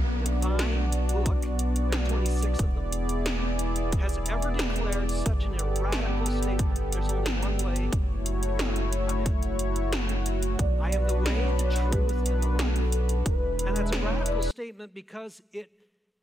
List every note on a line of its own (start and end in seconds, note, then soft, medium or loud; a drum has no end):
0.00 2.56 B1 medium
0.00 5.22 B3 medium
0.00 2.56 D4 medium
0.00 2.56 F#4 medium
0.00 7.88 D5 medium
0.26 closed hi-hat medium
0.42 closed hi-hat medium
0.59 snare loud
0.59 closed hi-hat medium
0.92 closed hi-hat medium
1.09 closed hi-hat medium
1.26 kick loud
1.26 closed hi-hat medium
1.42 closed hi-hat soft
1.59 closed hi-hat medium
1.76 closed hi-hat soft
1.92 snare loud
1.92 closed hi-hat medium
2.09 closed hi-hat soft
2.26 closed hi-hat medium
2.42 closed hi-hat medium
2.59 5.22 E1 medium
2.59 5.23 E4 medium
2.59 5.23 G#4 medium
2.59 kick loud
2.59 closed hi-hat medium
2.92 closed hi-hat medium
3.09 closed hi-hat medium
3.26 snare loud
3.26 closed hi-hat medium
3.59 closed hi-hat medium
3.76 closed hi-hat soft
3.92 kick loud
3.92 closed hi-hat medium
4.09 closed hi-hat soft
4.26 closed hi-hat medium
4.42 closed hi-hat medium
4.59 snare loud
4.59 closed hi-hat medium
4.76 closed hi-hat soft
4.92 closed hi-hat medium
5.09 closed hi-hat soft
5.26 7.89 G1 medium
5.26 7.90 B3 medium
5.26 7.90 G4 medium
5.26 7.90 A4 medium
5.26 kick loud
5.26 closed hi-hat medium
5.59 closed hi-hat medium
5.76 closed hi-hat medium
5.92 snare loud
5.92 closed hi-hat medium
6.26 closed hi-hat medium
6.43 closed hi-hat medium
6.59 kick loud
6.59 closed hi-hat medium
6.76 closed hi-hat soft
6.92 closed hi-hat medium
7.09 closed hi-hat soft
7.26 snare loud
7.26 closed hi-hat medium
7.43 closed hi-hat soft
7.59 closed hi-hat medium
7.76 closed hi-hat soft
7.92 10.56 F#1 medium
7.92 10.57 A3 medium
7.92 10.57 E4 medium
7.92 13.22 F#4 medium
7.92 10.57 C#5 medium
7.92 kick loud
7.92 closed hi-hat medium
8.26 closed hi-hat medium
8.43 closed hi-hat soft
8.59 snare loud
8.59 closed hi-hat medium
8.76 closed hi-hat soft
8.93 closed hi-hat medium
9.09 closed hi-hat soft
9.26 kick loud
9.26 closed hi-hat medium
9.43 closed hi-hat soft
9.59 closed hi-hat medium
9.76 closed hi-hat soft
9.93 snare loud
9.93 closed hi-hat medium
10.09 closed hi-hat soft
10.26 closed hi-hat medium
10.43 closed hi-hat soft
10.59 13.22 B1 medium
10.59 13.23 B3 medium
10.59 13.23 D4 medium
10.59 13.23 B4 medium
10.59 11.27 D5 loud
10.59 kick loud
10.59 closed hi-hat medium
10.92 closed hi-hat medium
11.09 closed hi-hat soft
11.26 11.92 C#5 loud
11.26 snare loud
11.26 closed hi-hat medium
11.59 closed hi-hat medium
11.76 closed hi-hat soft
11.92 12.55 B4 loud
11.92 kick loud
11.92 closed hi-hat medium
12.09 closed hi-hat soft
12.26 closed hi-hat medium
12.42 closed hi-hat soft
12.59 13.22 A4 medium
12.59 snare loud
12.59 closed hi-hat medium
12.76 closed hi-hat soft
12.92 closed hi-hat medium
13.09 closed hi-hat soft
13.26 14.51 E1 medium
13.26 14.51 G#3 medium
13.26 14.51 D4 medium
13.26 14.51 E4 medium
13.26 13.88 B4 loud
13.26 14.51 B4 medium
13.26 kick loud
13.26 closed hi-hat medium
13.59 closed hi-hat medium
13.76 closed hi-hat soft
13.92 14.27 C#5 loud
13.92 snare loud
13.92 closed hi-hat medium
14.26 14.51 D5 loud
14.26 closed hi-hat medium
14.43 closed hi-hat soft